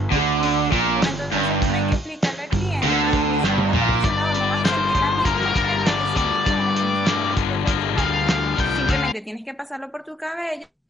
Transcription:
0.10 fingered electric bass D2, overdriven electric guitar D3, kick, open hi-hat
0.43 open hi-hat
0.71 fingered electric bass A#1, overdriven electric guitar A#2, kick, open hi-hat
1.00 fingered electric bass G1, overdriven electric guitar G2, snare, open hi-hat
1.32 fingered electric bass G1, overdriven electric guitar G2, open hi-hat
1.62 kick, open hi-hat
1.92 kick, open hi-hat
2.23 snare, open hi-hat
2.52 fingered electric bass G1, overdriven electric guitar G2, kick, open hi-hat
2.83 fingered electric bass D2, overdriven electric guitar D3, open hi-hat
3.13 kick, open hi-hat
3.42 fingered electric bass G1, overdriven electric guitar G2, snare
3.58 high tom
3.73 fingered electric bass A#1, overdriven electric guitar A#2, mid tom
3.89 floor tom
4.04 fingered electric bass G1, overdriven electric guitar G2, lead electric guitar D5, kick, closed hi-hat
4.34 overdriven electric guitar G3, closed hi-hat
4.65 overdriven electric guitar A#3, lead electric guitar C5, snare, closed hi-hat
4.94 fingered electric bass G1, overdriven electric guitar D3, kick, closed hi-hat
5.24 fingered electric bass G1, overdriven electric guitar A#3, lead electric guitar A#4, kick, closed hi-hat
5.41 snare
5.54 fingered electric bass G1, overdriven electric guitar G3, kick, closed hi-hat
5.85 overdriven electric guitar D3, lead electric guitar D5, snare, closed hi-hat
6.15 fingered electric bass D2, overdriven electric guitar G3, lead electric guitar D5, kick, closed hi-hat
6.44 overdriven electric guitar G2, fingered electric bass G2, kick, closed hi-hat
6.76 overdriven electric guitar G3, closed hi-hat
7.05 overdriven electric guitar A#3, snare, closed hi-hat
7.36 fingered electric bass G1, overdriven electric guitar D3, kick, closed hi-hat
7.66 fingered electric bass G1, overdriven electric guitar A#3, kick, closed hi-hat
7.97 fingered electric bass D2, overdriven electric guitar G3, lead electric guitar F5, kick, closed hi-hat
8.26 overdriven electric guitar D3, snare, closed hi-hat
8.57 fingered electric bass C2, overdriven electric guitar G3, lead electric guitar G5, kick, closed hi-hat
8.74 snare
8.87 fingered electric bass D2, overdriven electric guitar D3, lead electric guitar F5, kick, closed hi-hat

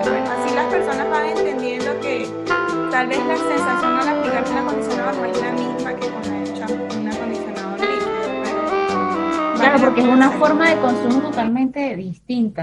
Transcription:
Already playing: vibraphone D5 G5 A5
0.03 upright bass A1, nylon-string guitar A3 C4 G4 B4, tenor saxophone C4, kick, closed hi-hat, shaker
0.25 tenor saxophone B3, closed hi-hat, shaker
0.47 upright bass A1, cross-stick, closed hi-hat, shaker
0.69 tenor saxophone A3, nylon-string guitar C4 G4 B4, kick, closed hi-hat, shaker
0.91 upright bass E2, nylon-string guitar E3, vibraphone A4, kick, closed hi-hat, shaker
1.14 closed hi-hat, shaker
1.35 nylon-string guitar C4 G4 B4, cross-stick, closed hi-hat, shaker
1.58 upright bass A1, kick, closed hi-hat, shaker
1.79 upright bass A1, nylon-string guitar A3 C4 G4 B4, kick, cross-stick, closed hi-hat, shaker
2.01 vibraphone E4, closed hi-hat, shaker
2.24 upright bass A1, closed hi-hat, shaker
2.45 nylon-string guitar C4 G4 B4, kick, cross-stick, closed hi-hat, shaker
2.50 tenor saxophone F4
2.67 upright bass E2, nylon-string guitar E3, kick, closed hi-hat, shaker
2.74 tenor saxophone E4
2.90 tenor saxophone G3, closed hi-hat, shaker
3.12 nylon-string guitar C4 G4 B4, vibraphone D4, closed hi-hat, shaker
3.16 tenor saxophone B3
3.35 upright bass A1, tenor saxophone E4, kick, cross-stick, closed hi-hat, shaker
3.56 upright bass G1, nylon-string guitar G2 F3 B3 D4, kick, closed hi-hat, shaker
3.60 tenor saxophone F4
3.79 tenor saxophone E4, closed hi-hat, shaker
4.01 upright bass G1, tenor saxophone D4, cross-stick, closed hi-hat, shaker
4.23 nylon-string guitar F3 B3 D4, tenor saxophone C4, kick, closed hi-hat, shaker
4.45 upright bass D2, nylon-string guitar D3, kick, closed hi-hat, shaker
4.50 tenor saxophone B3
4.68 tenor saxophone A3, closed hi-hat, shaker
4.89 nylon-string guitar F3 B3 D4, cross-stick, closed hi-hat, shaker
4.95 tenor saxophone G3
5.12 upright bass B1, tenor saxophone F#3, kick, closed hi-hat, shaker
5.34 upright bass C2, nylon-string guitar C3 E3 B3 D4, kick, cross-stick, closed hi-hat, shaker
5.39 tenor saxophone E3
5.57 closed hi-hat, shaker
5.79 upright bass C2, closed hi-hat, shaker
6.00 nylon-string guitar E3 B3 D4, kick, cross-stick, closed hi-hat, shaker
6.23 nylon-string guitar G2, upright bass G2, kick, closed hi-hat, shaker
6.45 closed hi-hat, shaker
6.67 nylon-string guitar E3 B3 D4, closed hi-hat, shaker
6.90 upright bass C2, kick, cross-stick, closed hi-hat, shaker
7.11 upright bass F2, nylon-string guitar F3 A3 D#4 G4, vibraphone F4, kick, closed hi-hat, shaker
7.33 closed hi-hat, shaker
7.56 upright bass F2, cross-stick, closed hi-hat, shaker
7.77 nylon-string guitar A3 D#4 G4, kick, closed hi-hat, shaker
7.82 tenor saxophone G#4
8.00 upright bass C2, nylon-string guitar C3, kick, closed hi-hat, shaker
8.06 tenor saxophone A4
8.22 closed hi-hat, shaker
8.26 tenor saxophone C4
8.44 nylon-string guitar A3 D#4 G4, cross-stick, closed hi-hat, shaker
8.50 tenor saxophone D#4
8.66 upright bass D2, tenor saxophone G4, kick, closed hi-hat, shaker
8.88 nylon-string guitar G2 F#3 B3 D4, upright bass G2, vibraphone D4, kick, cross-stick, closed hi-hat, shaker
8.95 tenor saxophone F#4
9.10 closed hi-hat, shaker
9.15 tenor saxophone E4
9.32 upright bass G2, closed hi-hat, shaker
9.39 tenor saxophone D#4
9.55 nylon-string guitar F#3 B3 D4, tenor saxophone D4, kick, cross-stick, closed hi-hat, shaker
9.77 upright bass D2, nylon-string guitar D3, kick, closed hi-hat, shaker
9.83 tenor saxophone E4
9.99 vibraphone E4, closed hi-hat, shaker
10.03 tenor saxophone C4
10.21 nylon-string guitar F#3 B3 D4, closed hi-hat, shaker
10.26 tenor saxophone B3
10.43 upright bass G2, kick, cross-stick, closed hi-hat, shaker
10.48 tenor saxophone G#3
10.65 upright bass A#1, nylon-string guitar A#2 G#3 C4 D4, kick, closed hi-hat, shaker
10.88 vibraphone F4, closed hi-hat, shaker
11.10 upright bass A#1, vibraphone D4, cross-stick, closed hi-hat, shaker
11.32 nylon-string guitar G#3 C4 D4, kick, closed hi-hat, shaker

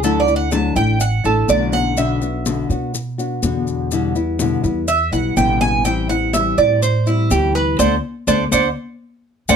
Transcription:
Already playing: upright bass D2
0.03 nylon-string guitar D3 F#3 A3 D4 E4, cuban tres A4, high conga, maracas
0.20 cuban tres D5
0.27 nylon-string guitar A3 D4 E4, high conga, maracas
0.36 cuban tres F#5
0.51 nylon-string guitar D3 F#3 A3 D4 E4, cuban tres A5, high conga, maracas
0.76 upright bass A1, nylon-string guitar A3 D4 E4, cuban tres G5, high conga, maracas
1.00 cuban tres F#5, muted nylon-string guitar stroke, high conga, maracas
1.24 upright bass A1, nylon-string guitar A3 D4 E4, cuban tres A4, high conga, maracas
1.48 upright bass B1, nylon-string guitar D3 F#3 A3 D4 E4, cuban tres D5, high conga, maracas
1.72 cuban tres F#5, high conga, maracas
1.97 nylon-string guitar B2 D3 B3 D4 F#4, cuban tres E5, high conga, maracas
2.21 nylon-string guitar B3 D4 F#4, high conga, maracas
2.46 nylon-string guitar B2 D3 B3 D4 F#4, high conga, maracas
2.70 upright bass B2, nylon-string guitar B3 D4 F#4, high conga, maracas
2.94 muted nylon-string guitar stroke, high conga, maracas
3.18 nylon-string guitar B3 D4 F#4, high conga, maracas
3.42 upright bass E2, nylon-string guitar B2 D3 B3 D4 F#4, high conga, maracas
3.67 high conga, maracas
3.91 nylon-string guitar B2 D3 G3 B3 E4, high conga, maracas
4.15 nylon-string guitar G3 B3 E4, high conga, maracas
4.39 nylon-string guitar B2 D3 G3 B3 E4, high conga, maracas
4.64 upright bass E2, nylon-string guitar G3 B3 E4, high conga, maracas
4.88 cuban tres E5, muted nylon-string guitar stroke, high conga, maracas
5.12 upright bass B1, nylon-string guitar G3 B3 E4, cuban tres F#5, high conga, maracas
5.36 upright bass A1, nylon-string guitar B2 D3 G3 B3 E4, cuban tres G5, high conga, maracas
5.61 cuban tres G#5, high conga, maracas
5.85 nylon-string guitar E3 G3 C4 E4, cuban tres G5, high conga, maracas
6.09 nylon-string guitar G3 C4 E4, cuban tres F#5, high conga, maracas
6.33 nylon-string guitar E3 G3 C4 E4, cuban tres E5, high conga, maracas
6.57 upright bass A2, nylon-string guitar G3 C4 E4, cuban tres D5, high conga, maracas
6.82 cuban tres C5, muted nylon-string guitar stroke, high conga, maracas
7.06 nylon-string guitar G3 C4 E4, cuban tres E4, high conga, maracas
7.31 upright bass D2, nylon-string guitar E3 G3 C4 E4, cuban tres G4, high conga, maracas
7.55 cuban tres B4, high conga, maracas
7.79 upright bass D2, nylon-string guitar A3 C4 D4, cuban tres C5 D5 F#5, high conga, maracas
8.27 upright bass D2, nylon-string guitar A3 C4 D4, cuban tres C5 D5 F#5, high conga, maracas
8.52 upright bass D2, nylon-string guitar A3 C4 D4, cuban tres C5 D5 F#5, high conga, maracas
9.49 upright bass D2, nylon-string guitar A3 C4 D4, cuban tres C5 D5 F#5, high conga, maracas

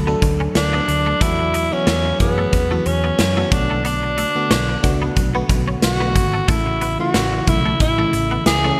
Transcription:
Already playing: fingered electric bass D2, fm electric piano F#3 A3 D4 A4
0.07 fm electric piano F#3 A3 D4 A4, clean electric guitar B3
0.22 fingered electric bass D2, muted clean electric guitar stroke, kick, closed hi-hat
0.40 clean electric guitar C#4
0.55 fingered electric bass D2, tenor saxophone D4, snare, closed hi-hat
0.73 fm electric piano F#3 A3 D4 A4, clean electric guitar B3
0.88 fingered electric bass D2, muted clean electric guitar stroke, closed hi-hat
1.06 clean electric guitar A3
1.21 fingered electric bass E2, fm electric piano E3 F#3 B3 F#4, clean electric guitar A3, tenor saxophone E4, kick, closed hi-hat
1.39 muted clean electric guitar stroke
1.54 clean electric guitar B3, closed hi-hat
1.71 fm electric piano E3 F#3 B3 F#4, tenor saxophone C#4
1.87 fingered electric bass E2, clean electric guitar C#4, snare, closed hi-hat
2.05 muted clean electric guitar stroke
2.19 fingered electric bass F#2, fm electric piano E3 F#3 B3 G#4, tenor saxophone B3, kick, closed hi-hat
2.38 clean electric guitar A3
2.53 fingered electric bass E2, kick, closed hi-hat
2.70 fm electric piano E3 F#3 B3 F#4, clean electric guitar A3
2.86 fingered electric bass E2, tenor saxophone C#4, muted clean electric guitar stroke, closed hi-hat
3.04 clean electric guitar B3
3.19 fingered electric bass F#2, snare, closed hi-hat
3.36 fm electric piano E3 F#3 B3 F#4, clean electric guitar A3
3.51 fingered electric bass B1, fm electric piano D3 A3 B3 F#4, tenor saxophone D4, muted clean electric guitar stroke, kick, closed hi-hat
3.70 clean electric guitar A3
3.85 clean electric guitar B3, tenor saxophone D4, closed hi-hat
4.03 muted clean electric guitar stroke
4.18 clean electric guitar A3, closed hi-hat
4.35 fm electric piano D3 A3 B3 F#4
4.51 fingered electric bass B1, clean electric guitar C#4, snare, closed hi-hat
4.69 muted clean electric guitar stroke
4.83 fingered electric bass C#2, fm electric piano A3 B3 D4 F#4, kick, closed hi-hat
5.02 clean electric guitar B3
5.16 fingered electric bass B1, kick, closed hi-hat
5.34 fm electric piano D3 A3 B3 F#4, clean electric guitar B3
5.49 fingered electric bass B1, muted clean electric guitar stroke, kick, closed hi-hat
5.68 clean electric guitar C#4
5.82 fingered electric bass B1, tenor saxophone F#4, snare, closed hi-hat
6.00 fm electric piano D3 A3 B3 F#4, clean electric guitar B3
6.15 fingered electric bass G#1, muted clean electric guitar stroke, kick, closed hi-hat
6.34 clean electric guitar A3
6.48 fingered electric bass A1, fm electric piano C#3 E3 A3 E4, clean electric guitar A3, tenor saxophone E4, kick, closed hi-hat
6.66 muted clean electric guitar stroke
6.81 clean electric guitar B3, closed hi-hat
6.99 fm electric piano C#3 E3 A3 E4, tenor saxophone F#4
7.14 fingered electric bass A1, clean electric guitar C#4, snare, closed hi-hat
7.33 muted clean electric guitar stroke
7.47 fingered electric bass B1, fm electric piano C#3 E3 A3 E4, tenor saxophone E4, kick, closed hi-hat
7.66 clean electric guitar A3
7.80 fingered electric bass A1, tenor saxophone E4, kick, closed hi-hat
7.98 fm electric piano C#3 E3 A3 E4, clean electric guitar A3
8.13 fingered electric bass A1, muted clean electric guitar stroke, closed hi-hat
8.31 clean electric guitar B3
8.46 fingered electric bass C#2, tenor saxophone G#4, snare, closed hi-hat
8.64 fm electric piano C#3 E3 A3 C#4, clean electric guitar A3

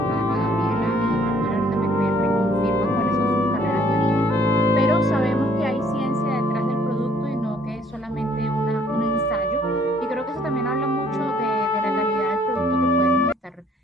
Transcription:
Already playing: french horn A3, trumpet G4
0.00 bass trombone A1, trombone E3, flugelhorn C4
0.36 trombone F3, trumpet A4
0.71 bass trombone A#1, trombone F3, french horn A#3, trumpet A#4
1.08 trombone D3
1.42 bass trombone G1, trombone G3, french horn A#3
1.78 french horn D4, trumpet A#4
2.14 bass trombone A#1, flugelhorn A#3
2.50 trumpet C5
2.85 bass trombone G#1, trombone F3, flugelhorn B3, french horn B3, trumpet D5
3.57 bass trombone A1, trombone E3, french horn G3, flugelhorn C#4, trumpet A4
4.30 trombone F3, french horn A3, flugelhorn D4, trumpet C5
5.04 trombone G3, french horn A3, flugelhorn E4, trumpet C#5
5.79 bass trombone D2, trombone F3, french horn A3, flugelhorn F4, trumpet D5
8.09 bass trombone D2, trumpet A4, flugelhorn A4
8.88 trombone F3, french horn D4, trumpet D5, flugelhorn D5
9.62 trombone F3, french horn D4, flugelhorn A#4, trumpet A#4
9.99 trumpet A4, flugelhorn A4
10.36 bass trombone D2, trumpet G4, flugelhorn G4
11.07 trombone G3, french horn C#4, trumpet A4, flugelhorn A4
11.81 trombone G3, french horn C#4
12.56 bass trombone F2, flugelhorn D5, trumpet D5
13.28 trombone F3, flugelhorn F5

